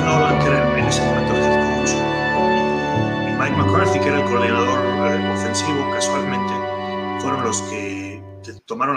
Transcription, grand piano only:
0.00 0.28 D3 soft
0.00 0.31 D4 soft
0.00 0.30 G4 soft
0.00 0.31 B4 soft
0.00 0.30 F#5 soft
0.29 3.48 D2 soft
0.79 1.62 A2 soft
1.32 1.79 F#4 soft
1.32 1.80 D5 soft
1.83 2.71 D4 soft
2.37 2.90 F#4 soft
2.37 2.90 C#5 soft
2.94 3.51 A2 soft
3.51 7.46 G2 soft
3.59 7.54 G3 soft
3.65 7.61 D4 soft
3.72 7.68 F#4 soft
3.80 7.75 D5 soft
3.86 7.82 F#5 soft

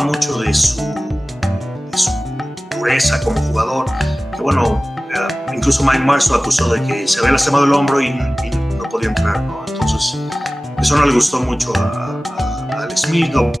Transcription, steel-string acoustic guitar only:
0.00 0.12 F#3 medium
0.13 0.30 D3 medium
0.31 0.44 B2 loud
0.45 0.62 A2 medium
0.64 0.72 B2 medium
0.78 0.94 D3 loud
0.96 1.09 F#3 medium
1.11 1.27 D3 medium
1.29 1.41 B2 medium
1.43 1.59 A2 loud
1.60 1.73 B2 loud
1.75 1.91 D3 medium
1.93 2.06 F#3 loud
2.07 2.23 A2 loud
2.25 2.38 C3 medium
2.39 2.56 D3 medium
2.57 2.70 F#3 medium
2.71 2.88 D3 medium
2.89 3.02 C3 loud
3.04 3.20 A2 medium
3.22 3.30 C3 medium
3.36 3.52 D3 loud
3.54 3.67 F#3 medium
3.68 3.85 C4 medium
3.86 3.99 A2 medium
4.00 4.11 F#3 medium
4.18 4.31 A2 loud
4.33 4.49 F#3 medium
4.50 4.64 D3 medium
4.65 4.81 A2 medium
4.82 4.96 C3 medium
4.97 5.14 E3 medium
5.15 5.28 G3 medium
5.29 5.46 E3 medium
5.47 5.60 C3 medium
5.62 5.78 A2 medium
5.79 5.88 C3 medium
5.93 6.10 E3 loud
6.12 6.25 G3 medium
6.26 6.43 E3 medium
6.44 6.57 C3 medium
6.58 6.75 A2 loud
6.77 6.90 C3 loud
6.91 7.07 E3 medium
7.09 7.22 G3 loud
7.23 7.39 A2 medium
7.41 7.54 C3 medium
7.55 7.72 E3 medium
7.74 7.87 G3 medium
7.88 8.04 E3 medium
8.06 8.19 C3 loud
8.20 8.37 A2 medium
8.38 8.46 C3 medium
8.52 8.69 E3 medium
8.70 8.83 G3 medium
8.84 9.01 E3 medium
9.02 9.15 C3 medium
9.17 9.33 A2 loud
9.35 9.48 C3 loud
9.49 9.65 E3 medium
9.67 9.80 G3 loud
9.81 9.98 A2 medium
10.00 10.12 B2 medium
10.13 10.30 D3 medium
10.32 10.45 F#3 medium
10.45 10.62 D3 medium
10.64 10.77 B2 loud
10.78 10.94 A2 medium
10.96 11.04 B2 medium
11.10 11.26 D3 loud
11.28 11.41 F#3 medium
11.42 11.59 D3 medium
11.60 11.73 B2 medium
11.75 11.91 A2 loud
11.92 12.06 B2 loud
12.07 12.23 D3 medium
12.25 12.38 F#3 loud
12.39 12.55 A2 loud
12.57 12.70 C3 medium
12.71 12.88 D3 medium
12.89 13.02 F#3 medium
13.03 13.20 D3 medium
13.22 13.35 C3 loud
13.36 13.53 A2 medium
13.54 13.58 C3 medium

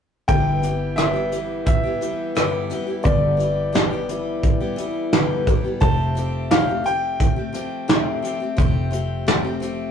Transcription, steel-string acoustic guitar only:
0.28 0.63 G2 medium
0.28 0.63 D3 medium
0.28 0.61 E3 medium
0.28 0.62 G3 medium
0.28 0.63 B3 medium
0.28 0.63 G4 medium
0.62 0.97 E3 medium
0.62 0.97 G3 medium
0.62 0.98 B3 medium
0.62 0.98 G4 medium
0.97 1.14 G2 medium
0.97 1.15 D3 medium
0.97 1.15 E3 medium
0.97 1.15 G3 medium
0.97 1.14 B3 medium
0.97 1.12 G4 medium
1.14 1.31 E3 soft
1.14 1.32 G3 soft
1.14 1.32 B3 soft
1.14 1.31 G4 soft
1.32 1.84 E3 soft
1.32 1.84 G3 soft
1.32 1.84 B3 medium
1.32 1.82 G4 medium
1.83 2.00 E3 soft
1.83 2.01 G3 soft
1.83 2.02 B3 soft
1.83 2.01 G4 soft
2.01 2.35 E3 medium
2.01 2.36 G3 medium
2.01 2.36 B3 medium
2.01 2.37 G4 medium
2.35 2.70 G2 medium
2.35 2.70 D3 medium
2.35 2.69 E3 medium
2.35 2.69 G3 medium
2.35 2.71 B3 medium
2.35 2.71 G4 medium
2.70 2.87 E3 medium
2.70 2.88 G3 medium
2.70 2.87 B3 medium
2.70 2.85 G4 medium
2.87 3.03 E3 soft
2.87 3.04 G3 soft
2.87 3.04 B3 soft
2.87 3.04 G4 soft
3.03 3.38 G2 medium
3.03 3.39 D3 medium
3.03 3.36 E3 medium
3.03 3.37 G3 medium
3.03 3.38 B3 medium
3.03 3.39 G4 medium
3.37 3.73 E3 soft
3.37 3.73 G3 medium
3.37 3.73 B3 medium
3.37 3.74 G4 medium
3.73 3.90 G2 medium
3.73 3.91 D3 medium
3.73 3.91 E3 medium
3.73 3.91 G3 medium
3.73 3.91 B3 medium
3.73 3.89 G4 medium
3.91 4.08 E3 soft
3.91 4.09 G3 soft
3.91 4.09 B3 medium
3.91 4.08 G4 medium
4.09 4.61 E3 medium
4.09 4.61 G3 medium
4.09 4.60 B3 medium
4.09 4.59 G4 medium
4.60 4.75 E3 soft
4.60 4.77 G3 soft
4.60 4.78 B3 soft
4.60 4.77 G4 soft
4.76 5.11 E3 medium
4.76 5.12 G3 medium
4.76 5.13 B3 medium
4.76 5.13 G4 medium
5.13 5.47 G2 medium
5.13 5.47 D3 medium
5.13 5.47 E3 medium
5.13 5.47 G3 medium
5.13 5.48 B3 medium
5.13 5.48 G4 medium
5.48 5.64 E3 medium
5.48 5.65 G3 medium
5.48 5.64 B3 medium
5.48 5.63 G4 medium
5.64 5.80 E3 soft
5.64 5.81 G3 soft
5.64 5.82 B3 soft
5.64 5.81 G4 soft
5.80 6.14 F3 medium
5.80 6.15 A3 medium
5.80 6.16 C4 medium
5.80 6.16 G4 medium
6.15 6.50 F3 medium
6.15 6.50 A3 medium
6.15 6.51 C4 medium
6.15 6.51 G4 medium
6.52 6.68 F3 medium
6.52 6.69 A3 medium
6.52 6.68 C4 medium
6.52 6.66 G4 medium
6.67 6.85 A3 soft
6.67 6.86 C4 soft
6.67 6.85 G4 medium
6.84 7.36 F3 soft
6.84 7.37 A3 medium
6.84 7.37 C4 medium
6.84 7.35 G4 medium
7.36 7.53 A3 soft
7.36 7.54 C4 soft
7.36 7.54 G4 soft
7.53 7.87 F3 medium
7.53 7.88 A3 medium
7.53 7.88 C4 medium
7.53 7.89 G4 medium
7.88 8.21 F3 medium
7.88 8.23 A3 medium
7.88 8.23 C4 medium
7.88 8.24 G4 medium
8.22 8.40 F3 medium
8.22 8.41 A3 medium
8.22 8.41 C4 medium
8.22 8.39 G4 medium
8.40 8.57 A3 soft
8.40 8.57 C4 soft
8.40 8.57 G4 soft
8.57 8.89 F3 medium
8.57 8.90 A3 medium
8.57 8.92 C4 medium
8.57 8.93 G4 medium
8.91 9.25 F3 medium
8.91 9.26 A3 medium
8.91 9.27 C4 medium
8.91 9.28 G4 medium
9.27 9.44 F3 medium
9.27 9.45 A3 medium
9.27 9.43 C4 medium
9.27 9.42 G4 medium
9.43 9.61 A3 soft
9.43 9.61 C4 medium
9.43 9.61 G4 medium
9.60 9.91 F3 medium
9.60 9.91 A3 medium
9.60 9.91 C4 medium
9.60 9.91 G4 medium

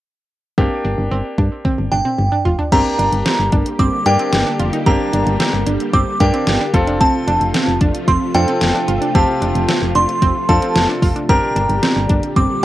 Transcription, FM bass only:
0.58 0.69 G1 loud
0.85 0.96 G1 loud
0.98 1.09 G1 medium
1.11 1.22 G1 loud
1.38 1.49 G2 medium
1.78 1.89 G1 medium
1.92 2.03 G1 loud
2.18 2.30 G1 loud
2.45 2.56 F1 medium
2.72 2.83 G1 loud
2.99 3.10 G1 loud
3.12 3.23 G1 medium
3.39 3.50 G1 loud
3.53 3.64 G1 loud
3.79 3.90 G1 loud
4.06 4.17 G2 loud
4.33 4.44 G1 loud
4.60 4.71 F1 medium
4.86 4.98 G1 loud
5.13 5.24 G1 loud
5.27 5.38 G1 loud
5.53 5.64 G1 loud
5.67 5.78 G1 medium
5.93 6.05 G1 loud
6.20 6.31 G2 loud
6.47 6.58 G1 loud
6.74 7.07 F1 loud
7.28 7.39 F1 loud
7.41 7.52 F1 medium
7.68 7.79 F1 medium
7.81 7.92 F1 loud
8.08 8.19 F1 loud
8.35 8.46 F2 loud
8.61 8.73 F1 loud
8.88 8.99 G1 medium
9.15 9.26 F1 loud
9.42 9.53 F1 loud
9.55 9.66 F1 loud
9.82 9.93 F1 loud
9.95 10.06 F1 loud
10.22 10.33 F1 loud
10.49 10.60 F2 loud
10.76 10.87 F1 loud
11.02 11.13 F1 medium
11.29 11.40 G1 loud
11.56 11.67 G1 loud
11.69 11.80 G1 loud
11.96 12.07 G1 loud
12.10 12.21 G1 loud
12.36 12.47 G1 loud

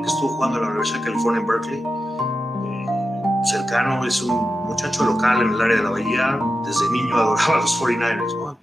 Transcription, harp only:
0.00 0.11 A#2 medium
0.00 0.11 F3 soft
0.00 0.56 C4 medium
0.00 0.12 D4 soft
0.00 2.23 F4 soft
0.06 2.24 D#3 medium
0.42 1.14 A#3 soft
0.78 3.13 G4 soft
1.14 4.36 A#3 soft
1.49 3.61 A#4 soft
1.84 3.63 D#5 medium
2.19 4.33 C3 medium
2.54 3.22 G3 soft
2.88 5.58 D#4 medium
3.23 4.33 G3 soft
3.57 5.93 G4 medium
3.93 5.91 C5 soft
4.29 6.45 F2 medium
4.64 5.33 C3 soft
4.99 6.46 A3 medium
5.34 6.45 C3 soft
5.69 8.47 C4 medium
6.05 7.17 D#4 medium
6.40 8.47 A#2 medium
6.76 7.46 F3 soft
7.11 8.47 D4 soft
7.47 8.47 F3 soft
7.83 8.47 F4 soft
8.20 8.47 A#4 soft

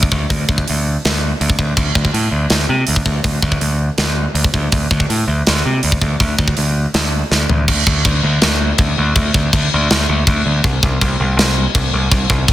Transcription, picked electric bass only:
0.12 0.25 D2 medium
0.30 0.44 D2 loud
0.50 0.63 D2 medium
0.70 0.96 D2 medium
1.05 1.32 D2 medium
1.41 1.54 D2 medium
1.59 1.73 D2 medium
1.77 1.91 D2 medium
1.96 2.09 D2 medium
2.14 2.28 A2 medium
2.31 2.46 D2 medium
2.51 2.65 D2 loud
2.69 2.83 C3 medium
2.88 3.02 D2 medium
3.06 3.20 D2 medium
3.24 3.38 D2 medium
3.43 3.57 D2 medium
3.61 3.89 D2 medium
3.98 4.26 D2 medium
4.34 4.49 D2 medium
4.54 4.68 D2 medium
4.73 4.86 D2 medium
4.91 5.05 D2 medium
5.10 5.23 A2 medium
5.28 5.42 D2 medium
5.48 5.61 D2 medium
5.65 5.79 C3 loud
5.84 5.97 D2 medium
6.01 6.15 D2 medium
6.20 6.34 D2 medium
6.39 6.53 D2 medium
6.58 6.85 D2 medium
6.94 7.22 D2 medium
7.31 7.45 D2 medium
7.50 7.64 D2 medium
7.68 7.83 D2 loud
7.87 8.01 D2 loud
8.05 8.20 D2 medium
8.23 8.38 D2 medium
8.43 8.71 D2 medium
8.80 8.94 D2 loud
8.98 9.12 D2 medium
9.15 9.30 D2 loud
9.35 9.49 D2 medium
9.53 9.68 D2 loud
9.74 9.87 D2 loud
9.91 10.05 D2 loud
10.09 10.23 D2 loud
10.28 10.42 D2 medium
10.46 10.60 D2 medium
10.64 10.79 C2 loud
10.84 10.97 C2 loud
11.01 11.15 C2 loud
11.20 11.34 C2 loud
11.37 11.66 C2 loud
11.76 11.89 C2 medium
11.93 12.08 C2 medium
12.11 12.26 C2 loud
12.30 12.44 C2 medium

